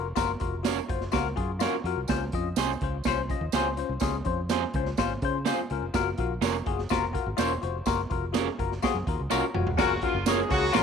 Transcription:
Already playing: F1
0.16 F#1 F4 F#4 A#4, kick, snare, closed hi-hat, tambourine
0.40 F1 F4 F#4 A#4, kick, closed hi-hat
0.63 C#4 F4 F#4 A#4 C#5, snare, closed hi-hat, tambourine
0.89 F#1 F4 F#4 C5, kick, closed hi-hat
1.01 snare
1.12 C#2 F4 F#4 A#4, kick, snare, closed hi-hat, tambourine
1.36 F#2 F4 F#4 G#4, kick, closed hi-hat
1.59 C#4 F4 F#4 A#4 C#5, snare, closed hi-hat, tambourine
1.84 F2 F4 F#4 A#4, closed hi-hat
1.96 C2
2.08 C#2 C#4 F4 C5, kick, snare, closed hi-hat, tambourine
2.32 F2 C#4 F4 D#5, kick, closed hi-hat
2.56 C2 C4 C#4 F4 G#4 C5 C#5, snare, closed hi-hat, tambourine
2.81 C#2 C#4 F4 C5, kick, closed hi-hat
3.04 C2 C#4 F4, kick, snare, closed hi-hat, tambourine
3.08 C5
3.29 C#4 F4 D#5, kick, closed hi-hat
3.41 D#2
3.52 C#2 C4 C#4 F4 G#4 C5, snare, closed hi-hat, tambourine
3.77 C#4 F4 C5, closed hi-hat
3.89 C2
4.00 C#2 C#4 F4 G#4, kick, snare, closed hi-hat, tambourine
4.25 F2 C#4 F4 C5, kick, closed hi-hat
4.49 C4 C#4 F4 G#4 C5, snare, closed hi-hat, tambourine
4.74 C#2 C#4 F4 C5, kick, closed hi-hat
4.86 snare
4.97 G#1 C#4 F4 C5, kick, snare, closed hi-hat, tambourine
5.22 C#3 C#4 F4 C5, kick, closed hi-hat
5.45 C4 C#4 F4 G#4 C5, snare, closed hi-hat, tambourine
5.70 C#2 C#4 F4 A#4, closed hi-hat
5.82 F1
5.94 F#1 F4 F#4 A#4, kick, snare, closed hi-hat, tambourine
6.17 A#1 F4 F#4 A#4, kick, closed hi-hat
6.41 F1 C#4 F4 F#4 A#4 C#5, snare, closed hi-hat, tambourine
6.66 F#1 F4 F#4 G#4, kick, closed hi-hat
6.79 snare
6.89 F1 F4 F#4 A#4, kick, snare, closed hi-hat, tambourine
7.13 F4 F#4 A#4, kick, closed hi-hat
7.26 G#1
7.37 E1 C#4 F4 F#4 A#4 C5 C#5, snare, closed hi-hat, tambourine
7.62 F1 F4 F#4 C5, closed hi-hat
7.86 F#1 F4 F#4 A#4, kick, snare, closed hi-hat, tambourine
8.10 F1 F4 F#4 A#4, kick, closed hi-hat
8.32 C#4 F4 F#4 G#4 A#4 C#5, snare, closed hi-hat, tambourine
8.59 F#1 F4 F#4 A#4, kick, closed hi-hat
8.72 snare
8.82 F4 F#4 G#4, kick, snare, closed hi-hat, tambourine
8.95 F#2
9.07 D#2 F4 F#4 A#4, kick, closed hi-hat
9.20 C#2
9.30 C2 C#4 F4 F#4 A#4 C#5 A#5, snare, tambourine
9.54 F1 F4 F#4 C#5 F#5, mid tom
9.67 floor tom
9.77 F#1 C#3 A#3 C#4 F4 F#4 A#4, kick, snare, crash, tambourine
10.01 C#3 A#3 C#4 F4 F#4 A#4, kick, closed hi-hat
10.14 F#1
10.26 G#3 C#4 F4 F#4 G#4 A#4 C#5, snare, closed hi-hat, tambourine
10.49 C#2 C#3 A#3 C#4 F4 F#4 G#4, kick, closed hi-hat
10.72 A#1 C#3 A#3 C#4 F4 F#4 A#4, snare, closed hi-hat, tambourine

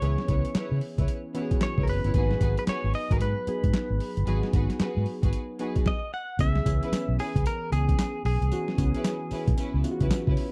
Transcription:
Already playing: E3 B3 C#4 G#4 C#5
0.02 C#2 E3 B3 C#4 E4 G#4 B4 C#5, closed hi-hat
0.18 snare
0.28 C#2 E4 B4 C#5, kick, closed hi-hat
0.45 closed hi-hat
0.55 E4 B4 C#5, muted fingered electric bass stroke, snare, clap, closed hi-hat
0.71 C#3
0.81 open hi-hat
0.98 C#2 E4 B4 C#5, kick, closed hi-hat
1.08 closed hi-hat
1.34 E3 B3 C#4 E4 F#4 B4 C#5, closed hi-hat
1.42 G#4
1.51 kick, closed hi-hat
1.61 C#5, snare, clap, closed hi-hat
1.78 C#2 E4 B4 C#5, kick
1.83 A#4
1.87 F#1 B4, open hi-hat
2.04 G1 E4 B4 C#5, closed hi-hat
2.14 G#1 F#3 A#3 D#4 F#4 G#4 B4, kick, closed hi-hat
2.21 B3
2.31 snare
2.41 G#1 F#4 G#4 B4, kick, closed hi-hat
2.57 B4, closed hi-hat
2.67 F#4 G#4 B4 C#5, muted fingered electric bass stroke, snare, clap, closed hi-hat
2.84 G#1
2.94 D#5, open hi-hat
3.10 G#1 F#4 G#4 A#4 B4, kick, closed hi-hat
3.20 G#2 B4, closed hi-hat
3.47 F#3 B3 D#4 G#4, muted fingered electric bass stroke, closed hi-hat
3.64 G#2, kick, closed hi-hat
3.74 muted fingered electric bass stroke, snare, clap, closed hi-hat
3.90 G#1
4.00 open hi-hat
4.17 G1, closed hi-hat
4.26 G#1 F#3 B3 D#4 F#4 G#4 B4, closed hi-hat
4.43 snare
4.53 G#1 F#4 G#4 B4, kick, closed hi-hat
4.70 snare, closed hi-hat
4.80 F#4 G#4 B4, muted fingered electric bass stroke, snare, clap, closed hi-hat
4.97 G#2
5.06 open hi-hat
5.23 G#1 F#4 G#4 B4, kick, closed hi-hat
5.33 closed hi-hat
5.59 F#3 B3 D#4 F#4 G#4 B4, closed hi-hat
5.76 kick, closed hi-hat
5.86 D#5, kick, snare
6.14 F#5
6.39 C#2 E3 B3 C#4 G#4 E5, kick, closed hi-hat, tambourine
6.55 snare
6.65 C#2 E3 B3 C#4 G#4, kick, closed hi-hat, tambourine
6.82 C#4 E4 B4, closed hi-hat
6.92 muted fingered electric bass stroke, snare, clap, closed hi-hat, tambourine
7.09 B1
7.19 C#4 E4 G#4 B4, open hi-hat, tambourine
7.36 C#2, kick, closed hi-hat
7.46 A#4, closed hi-hat, tambourine
7.72 C#2 E3 B3 C#4 G#4, closed hi-hat, tambourine
7.89 kick, closed hi-hat
7.99 snare, clap, closed hi-hat, tambourine
8.25 B1 G#4, open hi-hat
8.41 C2, closed hi-hat
8.51 E3 B3 C#4 F#4, closed hi-hat, tambourine
8.68 snare
8.78 C#2 E3 B3 C#4 F#4, kick, closed hi-hat, tambourine
8.85 G#4
8.94 C#4 E4 B4, closed hi-hat
9.04 snare, clap, closed hi-hat, tambourine
9.31 C#4 E4 B4, muted fingered electric bass stroke, open hi-hat, tambourine
9.48 B1, kick, closed hi-hat
9.57 C#4 E4 B4, muted fingered electric bass stroke, closed hi-hat, tambourine
9.74 C#2
9.84 E3 B3 C#4 F4, closed hi-hat, tambourine
9.91 F#4
10.00 C#2 C#4 E4 B4, kick, closed hi-hat
10.11 snare, clap, closed hi-hat, tambourine
10.27 C#3 C#4 E4 B4, kick
10.37 open hi-hat

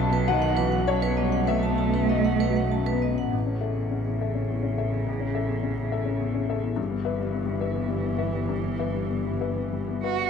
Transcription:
Already playing: B1 F#2 F#3 A5
0.09 B3 B4
0.28 D#3 F#4 D#5 F#5
0.42 F#5
0.48 D#5
0.57 E3 B4
0.68 F#4
0.72 F#5
0.87 F#2 F#3 C#5 A5
1.02 B4
1.08 B3
1.17 G3 D#5
1.28 F#2
1.32 F#5
1.47 B1 A3 B4 E5
1.63 A5
1.69 B3
1.78 A5
1.89 F#2
1.94 B4
2.10 F#4 D#5
2.25 F#5
2.30 D#5
2.40 B4
2.50 F#4
2.56 F#5
2.71 F#2 A5
2.86 B4
2.92 B3
3.02 D#5
3.12 F#2
3.18 F#5
3.32 A1 C#3
3.46 C#4
3.61 A4 E5
3.76 E2
3.91 C#4
4.06 E2
4.21 A4 E5
4.35 C#4
4.49 E2
4.63 C#4
4.78 A4 E5
4.92 E2
5.07 A1
5.20 C#4
5.35 A4 E5
5.48 E2
5.63 C#4
5.77 E2
5.92 A4 E5
6.05 C#4
6.20 E2
6.34 C#4
6.49 A4 E5
6.63 E2
6.76 G1 G2 E3
6.90 B3
7.05 B4 E5
7.19 G3
7.33 B3
7.46 G3
7.60 B4 E5
7.75 B3
7.88 G3
8.03 B3
8.18 B4 E5
8.33 G3
8.49 G2
8.64 B3
8.79 B4 E5
8.94 G3
9.10 B3
9.25 G3
9.41 B4 E5
9.56 B3
9.73 G3
9.88 B3
10.03 F#4 B4 E5
10.19 G3

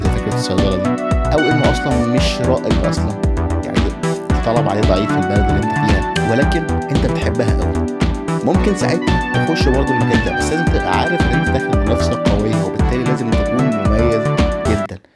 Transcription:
0.05 B1 F#3 B3 D4 F#4, kick, closed hi-hat
0.18 closed hi-hat
0.32 B2 B3, closed hi-hat
0.45 closed hi-hat
0.58 B1 F#3 D5, kick, snare, closed hi-hat
0.71 closed hi-hat
0.85 B2 F#3 E5, closed hi-hat
0.98 closed hi-hat
1.11 kick, closed hi-hat
1.25 B1, closed hi-hat
1.38 B3 F#5, closed hi-hat
1.51 B2, closed hi-hat
1.64 B1 F#3, kick, snare, clap, closed hi-hat
1.77 closed hi-hat
1.91 D2 D5 F#5, open hi-hat
2.04 closed hi-hat
2.17 E2 E3 G3 D4 E4 G4, kick, closed hi-hat
2.31 closed hi-hat
2.44 E2 B3, closed hi-hat
2.57 closed hi-hat
2.70 E2 G3, kick, snare, closed hi-hat
2.84 E3, closed hi-hat
2.97 E2 G3, closed hi-hat
3.10 closed hi-hat
3.23 kick, closed hi-hat
3.37 E2, closed hi-hat
3.50 E2 B3, closed hi-hat
3.63 closed hi-hat
3.76 E2 G3, kick, snare, clap, closed hi-hat
3.90 closed hi-hat
4.03 E3 G4, open hi-hat
4.16 closed hi-hat
4.30 D2 D3 F#3 A3 D4 E4 F#4, kick, closed hi-hat
4.43 closed hi-hat
4.56 D3 A3, closed hi-hat
4.70 closed hi-hat
4.83 D2 F#3 E5, kick, snare, closed hi-hat
4.96 closed hi-hat
5.09 D3 F#3 F#5, closed hi-hat
5.22 closed hi-hat
5.36 kick, closed hi-hat
5.49 D2, closed hi-hat
5.62 A3 A5, closed hi-hat
5.76 D3, closed hi-hat
5.89 D2 F#3, kick, snare, clap, closed hi-hat
6.02 closed hi-hat
6.16 E2 E3 B3 D4 E4 G4 G5, open hi-hat
6.29 closed hi-hat
6.42 E2 G3, kick, closed hi-hat
6.55 closed hi-hat
6.69 E2 B3, closed hi-hat
6.82 closed hi-hat
6.95 E2 G3, kick, snare, closed hi-hat
7.09 E3, closed hi-hat
7.22 E2 G3, closed hi-hat
7.35 closed hi-hat
7.48 kick, closed hi-hat
7.62 E2, closed hi-hat
7.75 E2 B3, closed hi-hat
7.88 closed hi-hat
8.01 E2 G3, kick, snare, clap, closed hi-hat
8.15 closed hi-hat
8.28 E3 G4, open hi-hat
8.41 closed hi-hat
8.54 B1 F#3 B3 D4 F#4, kick, closed hi-hat
8.68 closed hi-hat
8.81 B2 B3, closed hi-hat
8.94 closed hi-hat
9.01 B5
9.07 B1 F#3 A5, kick, snare, closed hi-hat
9.21 closed hi-hat
9.34 B2 F#3 G5, closed hi-hat
9.47 closed hi-hat
9.61 A5, kick, closed hi-hat
9.74 B1, closed hi-hat
9.87 B3, closed hi-hat
10.01 B2, closed hi-hat
10.14 B1 F#3, kick, snare, clap, closed hi-hat
10.27 closed hi-hat
10.32 G5
10.40 D2 F#5, open hi-hat
10.53 closed hi-hat
10.67 E2 E3 G3 D4 E4 G4 G5, kick, closed hi-hat
10.80 closed hi-hat
10.93 E2 B3, closed hi-hat
11.07 closed hi-hat
11.20 E2 G3, kick, snare, closed hi-hat
11.33 E3, closed hi-hat
11.46 E2 G3, closed hi-hat
11.60 closed hi-hat
11.73 D5, kick, closed hi-hat
11.86 E2, closed hi-hat
12.00 E2 B3, closed hi-hat
12.13 closed hi-hat
12.26 E2 G3, kick, snare, clap, closed hi-hat
12.39 closed hi-hat
12.53 E3 G4, open hi-hat
12.66 closed hi-hat
12.79 D2 D3 F#3 A3 D4 E4 F#4, kick, closed hi-hat
12.93 closed hi-hat
13.06 D3 A3, closed hi-hat
13.19 closed hi-hat
13.32 D2 F#3 D5, kick, snare, closed hi-hat
13.46 closed hi-hat
13.59 D3 F#3 E5, closed hi-hat
13.72 closed hi-hat
13.85 D5, kick, closed hi-hat
13.99 D2, closed hi-hat
14.12 A3, closed hi-hat
14.25 D3, closed hi-hat
14.38 D2 F#3, kick, snare, clap, closed hi-hat
14.52 closed hi-hat
14.65 E2 E3 B3 D4 E4 G4 E5, open hi-hat
14.78 closed hi-hat

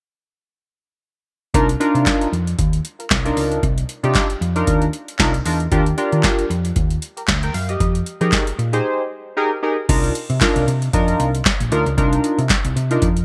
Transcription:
1.54 C2 D4 D#4 F4 A#4, kick, closed hi-hat
1.69 closed hi-hat
1.80 D4 D#4 F4 A#4, closed hi-hat
1.95 C3, closed hi-hat
2.06 kick, snare, clap, closed hi-hat
2.21 closed hi-hat
2.33 F2, closed hi-hat
2.47 closed hi-hat
2.59 D#2, kick, closed hi-hat
2.73 closed hi-hat
2.85 closed hi-hat
2.99 F4 A#4, closed hi-hat
3.10 C2 F4 A#4, kick, snare, clap, closed hi-hat
3.25 D4 D#4 F4 A#4, closed hi-hat
3.37 C#2, open hi-hat
3.52 closed hi-hat
3.63 C2, kick, closed hi-hat
3.78 closed hi-hat
3.89 closed hi-hat
4.03 C3 D4 D#4 F4 G4, closed hi-hat
4.15 kick, snare, clap, closed hi-hat
4.30 closed hi-hat
4.41 F2, closed hi-hat
4.56 D4 D#4 F4 A#4, closed hi-hat
4.67 D#2, kick, closed hi-hat
4.82 closed hi-hat
4.93 closed hi-hat
5.08 closed hi-hat
5.19 C2 D4 D#4 F4 A#4, kick, snare, clap, closed hi-hat
5.34 closed hi-hat
5.45 E2 D4 D#4 F4 A#4, open hi-hat
5.60 closed hi-hat
5.72 D#2 D4 F4 G4 A#4, kick, closed hi-hat
5.86 closed hi-hat
5.98 D4 F4 G4 A#4, closed hi-hat
6.12 D#3, closed hi-hat
6.23 kick, snare, clap, closed hi-hat
6.39 closed hi-hat
6.50 F2, closed hi-hat
6.65 closed hi-hat
6.76 D#2, kick, closed hi-hat
6.91 closed hi-hat
7.02 closed hi-hat
7.17 G4 A#4, closed hi-hat
7.28 D2, kick, snare, clap, closed hi-hat
7.43 A#4 G5, closed hi-hat
7.54 F#2 F5, open hi-hat
7.69 G4 D#5, closed hi-hat
7.80 F2, kick, closed hi-hat
7.95 closed hi-hat
8.06 closed hi-hat
8.21 F3 D#4 G4 G#4 A#4, closed hi-hat
8.32 kick, snare, clap, closed hi-hat
8.47 closed hi-hat
8.59 A#2, closed hi-hat
8.73 D#4 G4 G#4 C5, closed hi-hat
9.37 D#4 G4 G#4 A#4
9.63 D#4 G4 G#4 A#4
9.89 C2 D4 D#4 F4 A#4, kick, closed hi-hat, crash
10.04 closed hi-hat
10.15 closed hi-hat
10.30 C3, closed hi-hat
10.41 D4 D#4 F4 A#4, kick, snare, clap, closed hi-hat
10.56 C2, closed hi-hat
10.67 C3, closed hi-hat
10.82 closed hi-hat
10.93 F2 D4 D#4 F4 A#4, kick, closed hi-hat
11.08 closed hi-hat
11.20 C2, closed hi-hat
11.35 closed hi-hat
11.45 kick, snare, clap, closed hi-hat
11.60 A#1, closed hi-hat
11.72 D2 D4 D#4 F4 A#4, closed hi-hat
11.86 C#2, closed hi-hat
11.97 C2 D4 D#4 F4 A#4, kick, closed hi-hat
12.13 closed hi-hat
12.24 closed hi-hat
12.38 C3, closed hi-hat
12.49 kick, snare, clap, closed hi-hat
12.65 C2, closed hi-hat
12.76 C3, closed hi-hat
12.91 D4 D#4 F4 A#4, closed hi-hat
13.02 F2, kick, closed hi-hat
13.17 closed hi-hat

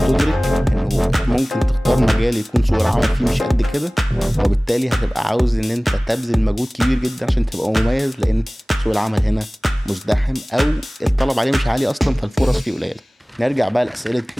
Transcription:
Already playing: F1 C4 F4 G#4 D#5
0.09 closed hi-hat
0.20 F2, kick, clap, closed hi-hat
0.33 C4 F4 G#4 C5
0.43 F1 C4 F4 G#4 C5, open hi-hat
0.56 closed hi-hat
0.67 F1, kick, closed hi-hat
0.91 F1, open hi-hat
1.04 closed hi-hat
1.14 F1, kick, clap, closed hi-hat
1.38 open hi-hat
1.51 C4 F4 G#4 C5, closed hi-hat
1.61 kick, closed hi-hat
1.85 F1 C4 F4 G#4 C5, open hi-hat
1.98 closed hi-hat
2.09 kick, clap, closed hi-hat
2.32 open hi-hat
2.45 closed hi-hat
2.56 kick, closed hi-hat
2.69 F2
2.80 open hi-hat
2.93 F1, closed hi-hat
3.03 kick, clap, closed hi-hat
3.16 F1
3.27 open hi-hat
3.40 C4 F4 G#4 C5, closed hi-hat
3.50 kick, closed hi-hat
3.63 clap
3.74 open hi-hat
3.87 closed hi-hat
3.98 kick, clap, closed hi-hat
4.11 D#1
4.21 open hi-hat
4.34 G1, closed hi-hat
4.45 kick, closed hi-hat
4.69 open hi-hat
4.82 closed hi-hat
4.92 kick, clap, closed hi-hat
5.16 open hi-hat
5.29 closed hi-hat
5.39 kick, closed hi-hat
5.63 open hi-hat
5.76 closed hi-hat
5.87 kick, clap, closed hi-hat
6.10 open hi-hat
6.23 closed hi-hat
6.34 kick, closed hi-hat
6.58 open hi-hat
6.71 closed hi-hat
6.81 kick, clap, closed hi-hat
7.05 open hi-hat
7.18 closed hi-hat
7.28 kick, closed hi-hat
7.52 open hi-hat
7.65 closed hi-hat
7.76 kick, clap, closed hi-hat
7.99 open hi-hat
8.12 closed hi-hat
8.23 kick, closed hi-hat
8.47 open hi-hat
8.59 closed hi-hat
8.70 kick, clap, closed hi-hat
8.94 open hi-hat
9.07 closed hi-hat
9.17 kick, closed hi-hat
9.41 open hi-hat
9.54 closed hi-hat
9.65 kick, clap, closed hi-hat
9.88 open hi-hat
10.01 closed hi-hat
10.12 kick, closed hi-hat
10.36 open hi-hat
10.48 closed hi-hat
10.59 kick, clap, closed hi-hat
10.83 open hi-hat
10.96 closed hi-hat
11.06 kick, closed hi-hat
11.19 clap
11.30 open hi-hat
11.43 closed hi-hat
11.54 kick, clap, closed hi-hat
11.77 open hi-hat
11.90 closed hi-hat
12.01 F1, kick, snare
12.37 F1, kick, crash

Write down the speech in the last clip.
تدرك انه ممكن تختار مجال يكون سوق العمل فيه مش قد كده وبالتالي هتبقى عاوز ان انت تبذل مجهود كبير جدا عشان تبقى مميز لأن سوق العمل هنا مزدحم أو الطلب عليه مش عالي أصلا فالفرص فيه قليلة. نرجع بقى لأسئلة